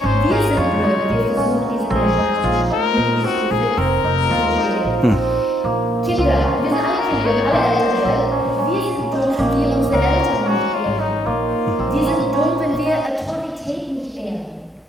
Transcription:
<<
  \new Staff \with { instrumentName = "Trumpet" } { \time 7/8 \key bes \minor \tempo 4 = 112 c''8 bes'8 des''2 r8 | aes'4. bes'4 ges'8 aes'8 | bes'2. r8 | r4 f'4 aes'8 bes'8 des''8 |
c''4. r2 | r4 bes'4 ges'8 f'8 ees'8 | f'4. r2 | }
  \new Staff \with { instrumentName = "Hammered dulcimer" } { \time 7/8 \key bes \minor des'8 ees'8 f'8 ees'4 des'4 | c'8 ees'8 f'8 ees'4 c'4 | c'8 ees'8 f'8 ees'4 c'4 | bes4 c'8 des'8 des'4 ees'8 |
bes4 c'8 des'8 des'4 ees'8 | bes4 c'8 des'8 des'4 ees'8 | bes4 c'8 des'8 des'4 ees'8 | }
  \new Staff \with { instrumentName = "Upright bass" } { \clef bass \time 7/8 \key bes \minor aes,,8 aes,,8 f,8 r8 bes,,16 r16 bes,,8 r8 | bes,,8 f,8 bes,,8 r8 bes,8 r8 bes,,16 r16 | f,,8 f,,8 ees,8 r8 bes,,16 r16 bes,,8 r8 | bes,,4 des,8 r16 bes,8 r8 aes,,8. |
bes,,8 r8 bes,,8. bes,,4 bes,,8 r16 | bes,,4 des,8 r16 bes,8 r8 aes,,8. | bes,,8 r8 bes,,8. bes,,4 bes,,8 r16 | }
>>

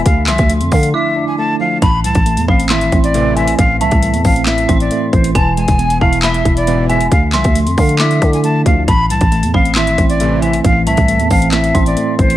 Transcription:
<<
  \new Staff \with { instrumentName = "Synth bell" } { \time 4/4 \key a \minor \tempo 4 = 136 r8 c'''4. d'''4 r4 | a''4. b''8 c'''4. gis''8 | r8 a''2 c'''4. | gis''4. a''8 b''4. gis''8 |
r8 c'''4. d'''4 r4 | a''4. b''8 c'''4. gis''8 | r8 a''2 c'''4. | }
  \new Staff \with { instrumentName = "Flute" } { \time 4/4 \key a \minor f''8 e''4 f''8 e''8. gis''16 a''8 f''8 | b''8 a''4 f''8 e''8. d''8. e''8 | f''8 e''4 f''8 e''8. d''8. c''8 | a''8 gis''4 f''8 e''8. d''8. e''8 |
f''8 e''4 f''8 e''8. gis''16 a''8 f''8 | b''8 a''4 f''8 e''8. d''8. e''8 | f''8 e''4 f''8 e''8. d''8. c''8 | }
  \new Staff \with { instrumentName = "Tine electric piano" } { \time 4/4 \key a \minor d8 f8 a8 d'8 e'8 d'8 a8 f8 | a,8 e8 a8 c'8 e'8 c'8 a8 e8 | a,8 e8 a8 c'8 e'8 c'8 a8 e8 | e8 gis8 b8 e'8 e''8 e'8 b8 gis8 |
d8 f8 a8 d'8 e'8 d'8 a8 f8 | a,8 e8 a8 c'8 e'8 c'8 a8 e8 | a,8 e8 a8 c'8 e'8 c'8 a8 e8 | }
  \new Staff \with { instrumentName = "Analog polysynth" } { \clef bass \time 4/4 \key a \minor r1 | r2. <a, c e>8. r16 | r1 | r2. <gis, b, e>8. r16 |
r1 | r2. <a, c e>8. r16 | r1 | }
  \new Staff \with { instrumentName = "808-style bass" } { \clef bass \time 4/4 \key a \minor d,8 c,16 d,8 f,16 d8 r2 | a,,8 c,16 a,,8 e,16 a,,8 gis,,8 a,,4. | a,,8 c,16 c,8 e,16 a,,4 a,,8 r8 a,,8 | e,,8. e,,8. e,,4 e,,4. |
d,8 c,16 d,8 f,16 d4 d4 d,8 | a,,8 c,16 a,,8 e,16 a,,8 gis,,8 a,,4. | a,,8 c,16 c,8 e,16 a,,4 a,,8 r8 a,,8 | }
  \new DrumStaff \with { instrumentName = "Drums" } \drummode { \time 4/4 <hh bd>8 <hc hh sn>16 <hh bd>16 hh16 hh16 <hho bd>16 hh16 r4 r4 | <hh bd>8 hh16 <hh bd>16 hh16 hh16 bd16 hh16 <hc hh sn>16 hh16 <hh bd>16 hh16 hh8 hh16 hh16 | <hh bd>8 hh16 <hh bd>16 hh16 hh16 <hho bd>16 hh16 <hc hh sn>16 hh16 <hh bd>16 hh16 hh8 <hh bd>16 hh16 | <hh bd>8 hh16 <hh bd>16 hh16 hh16 bd16 hh16 <hc hh sn>16 hh16 <hh bd>16 hh16 hh8 hh16 hh16 |
<hh bd>8 <hc hh sn>16 <hh bd>16 hh16 hh16 <hho bd>16 hh16 <hc hh sn>16 hh16 <hh bd>16 hh16 hh8 <hh bd>8 | <hh bd>8 hh16 <hh bd>16 hh16 hh16 bd16 hh16 <hc hh sn>16 hh16 <hh bd>16 hh16 hh8 hh16 hh16 | <hh bd>8 hh16 <hh bd>16 hh16 hh16 <hho bd>16 hh16 <hc hh sn>16 hh16 <hh bd>16 hh16 hh8 <hh bd>16 hh16 | }
>>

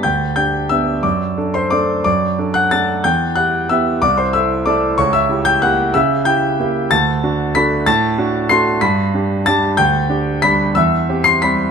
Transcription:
\new Staff \with { instrumentName = "Grand piano" } { \time 3/4 \key g \major \tempo 4 = 185 << { <g'' g'''>4 <g'' g'''>4 <e'' e'''>4 | <d'' d'''>4. <c'' c'''>8 <d'' d'''>4 | <d'' d'''>4. <fis'' fis'''>8 <a'' a'''>4 | <g'' g'''>4 <fis'' fis'''>4 <e'' e'''>4 |
<d'' d'''>8 <c'' c'''>8 <e'' e'''>4 <d'' d'''>4 | <cis'' cis'''>8 <e'' e'''>4 <g'' g'''>8 <fis'' fis'''>4 | <e'' e'''>4 <g'' g'''>8 r4. | <a'' a'''>2 <b'' b'''>4 |
<a'' a'''>2 <c''' c''''>4 | <b'' b'''>2 <a'' a'''>4 | <g'' g'''>2 <b'' b'''>4 | <e'' e'''>4. <c''' c''''>8 <b'' b'''>4 | } \\ { d,4 <d' g'>4 <b d' g'>4 | fis,4 <d' a'>4 <a d' a'>4 | fis,4 <d' a'>4 <a d' a'>4 | e,4 <e' g'>4 <b e' g'>4 |
c,4 <e' a'>4 <a e' a'>4 | cis,4 <e' g'>4 <ais e' g'>4 | cis4 <e' g'>4 <ais e' g'>4 | d,4 <d' fis'>4 <a d' fis'>4 |
a,4 <d' fis'>4 <a d' fis'>4 | g,4 <d' g'>4 <g d' g'>4 | d,4 <d' g'>4 <g d' g'>4 | e,4 <c' g'>4 <g c' g'>4 | } >> }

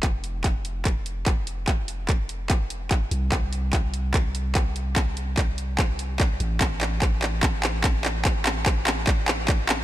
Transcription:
<<
  \new Staff \with { instrumentName = "808-style bass" } { \clef bass \time 4/4 \key a \minor \tempo 4 = 146 f,,1~ | f,,2.~ f,,8 c,8~ | c,1~ | c,2.~ c,8 a,,8~ |
a,,1~ | a,,1 | }
  \new DrumStaff \with { instrumentName = "Drums" } \drummode { \time 4/4 <hc hh bd>8 hh8 <hc hh bd>8 hh8 <hc hh bd>8 hh8 <hc hh bd>8 hh8 | <hc hh bd>8 hh8 <hc hh bd>8 hh8 <hc hh bd>8 hh8 <hc hh bd>8 hh8 | <hc hh bd>8 hh8 <hc hh bd>8 hh8 <hc hh bd>8 hh8 <hc hh bd>8 hh8 | <hc hh bd>8 hh8 <hc hh bd>8 hh8 <hc hh bd>8 hh8 <hc hh bd>8 hh8 |
<hc hh bd>8 <hc hh>8 <hc hh bd>8 <hc hh>8 <hc hh bd>8 <hc hh>8 <hc hh bd>8 <hc hh>8 | <hc hh bd>8 <hc hh>8 <hc hh bd>8 <hc hh>8 <hc hh bd>8 <hc hh>8 <hc hh bd>8 <hc hh>8 | }
>>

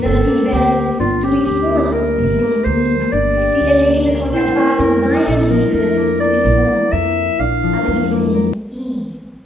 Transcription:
<<
  \new Staff \with { instrumentName = "Clarinet" } { \time 9/8 \key bes \lydian \tempo 4. = 84 a'4 g'4 f'8 g'8 g'4 bes'8~ | bes'4 c''4 d''2 r8 | c''4 bes'4 a'8 bes'8 bes'4 d''8~ | d''4 e''4 f''2 r8 | }
  \new Staff \with { instrumentName = "Vibraphone" } { \time 9/8 \key bes \lydian r1 r8 | r1 r8 | e'1~ e'8~ | e'1~ e'8 | }
  \new Staff \with { instrumentName = "Harp" } { \time 9/8 \key bes \lydian r8 bes8 bes'4 d'8 g'4 bes8 bes'8 | r8 bes8 bes'4 d'8 g'4 bes8 bes'8 | r8 bes8 bes'4 d'8 f4 bes8 bes'8 | r8 bes8 bes'4 d'8 f4 bes8 bes'8 | }
  \new Staff \with { instrumentName = "Upright bass" } { \clef bass \time 9/8 \key bes \lydian g,,8 r8 d,4 g,,4 d,4. | g,,8 r8 d,4 g,,4 d,4. | bes,,8 r8 f,4 bes,,4 f,4. | bes,,8 r8 f,4 bes,,4 f,4. | }
>>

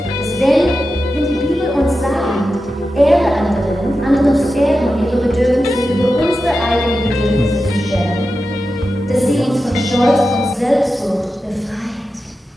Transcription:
<<
  \new Staff \with { instrumentName = "Lead electric guitar" } { \time 12/8 \key g \phrygian \tempo 4. = 68 b'4 b'2. r2 | r2. r8 b'4 b'8 f''4 | c''4 bes'2. r8 f''8 g''4 | }
  \new Staff \with { instrumentName = "Tonewheel organ" } { \time 12/8 \key g \phrygian <aes f' g' b'>1. | <aes f' g' b'>1. | <bes d' ees' c''>1. | }
  \new Staff \with { instrumentName = "Upright bass" } { \clef bass \time 12/8 \key g \phrygian g,,4 d,8 d,4. d,4 g,16 r16 d,4. | g,,4 d,8 d,4. d,4 g,16 r16 d,4. | c,4 g,8 g,4. g,4 c16 r16 g,4. | }
>>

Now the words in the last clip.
dass wenn, wenn die Bibel uns sagt, ehre anderen, anderen zu ehren und ihre Bedürfnisse über unsere eigenen Bedürfnisse zu stellen, dass sie uns von Stolz und Selbstsucht befreit.